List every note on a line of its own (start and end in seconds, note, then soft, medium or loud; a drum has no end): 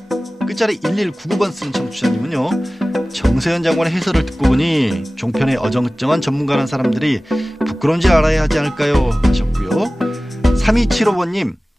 0.11 0.33 G3 medium
0.11 0.33 B3 medium
0.11 0.33 E4 medium
0.11 0.33 B4 medium
0.11 shaker medium
0.25 shaker medium
0.41 0.63 G3 medium
0.41 0.63 B3 medium
0.41 0.63 E4 medium
0.41 0.63 B4 medium
0.54 shaker medium
0.70 shaker medium
0.84 1.27 G3 medium
0.84 1.27 B3 medium
0.84 1.27 E4 medium
0.84 1.27 B4 loud
0.84 cross-stick medium
0.84 shaker medium
1.13 shaker soft
1.31 1.71 G3 medium
1.31 1.71 B3 medium
1.31 1.71 E4 medium
1.31 1.71 B4 medium
1.31 cross-stick medium
1.31 shaker medium
1.44 shaker medium
1.62 cross-stick medium
1.74 2.02 G3 medium
1.74 2.02 B3 medium
1.74 2.02 E4 medium
1.74 2.03 B4 medium
1.74 cross-stick medium
1.74 shaker soft
1.91 shaker medium
2.04 2.28 G3 loud
2.04 2.28 B3 medium
2.04 2.28 E4 medium
2.04 2.28 B4 loud
2.04 cross-stick loud
2.04 shaker medium
2.34 shaker soft
2.51 2.73 G3 medium
2.51 2.73 B3 medium
2.51 2.73 E4 medium
2.51 2.73 B4 medium
2.51 shaker medium
2.65 shaker medium
2.81 2.93 G3 medium
2.81 3.03 B3 medium
2.81 2.94 E4 medium
2.81 2.94 B4 medium
2.94 3.22 G3 medium
2.94 3.22 C4 medium
2.94 3.23 E4 medium
2.94 3.23 B4 loud
2.94 shaker medium
3.10 shaker medium
3.24 3.67 G3 medium
3.24 3.67 C4 medium
3.24 3.67 E4 medium
3.24 3.67 B4 loud
3.24 kick loud
3.24 cross-stick medium
3.24 shaker medium
3.53 shaker soft
3.71 4.11 G3 medium
3.71 4.11 C4 medium
3.71 4.11 E4 medium
3.71 4.12 B4 medium
3.71 cross-stick medium
3.71 shaker medium
3.84 shaker medium
4.02 cross-stick medium
4.14 4.42 G3 medium
4.14 4.42 C4 medium
4.14 4.42 E4 medium
4.14 4.43 B4 medium
4.14 kick medium
4.14 cross-stick medium
4.14 shaker soft
4.31 shaker medium
4.44 4.68 G3 medium
4.44 4.68 C4 medium
4.44 4.68 E4 medium
4.44 4.68 B4 loud
4.44 kick loud
4.44 cross-stick medium
4.44 shaker medium
4.74 shaker soft
4.91 5.13 G3 medium
4.91 5.13 C4 medium
4.91 5.13 E4 medium
4.91 5.13 B4 medium
4.91 shaker medium
5.05 shaker medium
5.34 5.58 A3 medium
5.34 5.58 D4 medium
5.34 5.58 F#4 medium
5.34 5.58 B4 medium
5.34 shaker medium
5.50 shaker medium
5.64 6.07 A3 medium
5.64 6.07 D4 medium
5.64 6.07 F#4 medium
5.64 6.07 B4 loud
6.11 6.51 A3 medium
6.11 6.51 D4 medium
6.11 6.51 F#4 medium
6.11 6.51 B4 medium
6.54 6.82 A3 medium
6.54 6.82 D4 medium
6.54 6.82 F#4 medium
6.54 6.82 B4 medium
6.84 7.08 A3 medium
6.84 7.08 D4 medium
6.84 7.08 F#4 medium
6.84 7.08 B4 loud
7.31 7.53 A3 medium
7.31 7.53 D4 medium
7.31 7.53 F#4 medium
7.31 7.53 B4 medium
7.61 7.83 A3 medium
7.61 7.83 D4 medium
7.61 7.83 F#4 medium
7.61 7.83 B4 medium
8.04 8.52 E1 loud
8.04 11.15 B2 medium
8.04 11.15 E3 medium
8.04 8.47 G3 medium
8.04 11.15 G3 medium
8.04 8.47 B3 medium
8.04 11.15 E4 medium
8.04 8.47 E4 medium
8.04 11.15 G4 medium
8.04 8.47 B4 loud
8.04 kick loud
8.04 cross-stick medium
8.04 high agogo medium
8.04 shaker medium
8.33 shaker soft
8.51 8.91 G3 medium
8.51 8.91 B3 medium
8.51 8.91 E4 medium
8.51 8.91 B4 medium
8.51 cross-stick loud
8.51 shaker medium
8.64 high agogo medium
8.64 low woodblock medium
8.64 shaker medium
8.82 cross-stick medium
8.94 9.26 D1 medium
8.94 9.22 G3 medium
8.94 9.22 B3 medium
8.94 9.22 E4 medium
8.94 9.23 B4 medium
8.94 kick medium
8.94 cross-stick medium
8.94 shaker soft
9.11 high agogo medium
9.11 shaker medium
9.23 9.62 E1 loud
9.23 9.48 G3 loud
9.23 9.48 B3 medium
9.23 9.48 E4 medium
9.23 9.48 B4 loud
9.23 kick medium
9.23 cross-stick medium
9.23 shaker medium
9.54 high agogo medium
9.54 shaker medium
9.71 9.93 G3 medium
9.71 9.93 B3 medium
9.71 9.93 E4 medium
9.71 9.93 B4 medium
9.71 shaker medium
9.85 low woodblock medium
9.85 shaker medium
10.00 10.23 G3 medium
10.00 10.23 B3 medium
10.00 10.23 E4 medium
10.00 10.23 B4 medium
10.00 high agogo medium
10.14 shaker medium
10.30 shaker medium
10.44 10.92 E1 loud
10.44 10.87 G3 medium
10.44 10.87 B3 medium
10.44 10.87 E4 medium
10.44 10.87 B4 loud
10.44 kick loud
10.44 cross-stick medium
10.44 high agogo medium
10.44 shaker medium
10.73 shaker soft
10.90 11.15 G3 medium
10.90 11.15 B3 medium
10.90 11.15 E4 medium
10.90 11.15 B4 medium
10.90 cross-stick loud
10.90 shaker medium
11.04 high agogo medium
11.04 low woodblock medium
11.04 shaker medium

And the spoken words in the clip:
끝자리 1199번 쓰는 청취자님은요. 정세현 장관의 해설을 듣고 보니 종편의 어정쩡한 전문가란 사람들이 부끄러운지 알아야 하지 않을까요? 하셨고요. 3275번님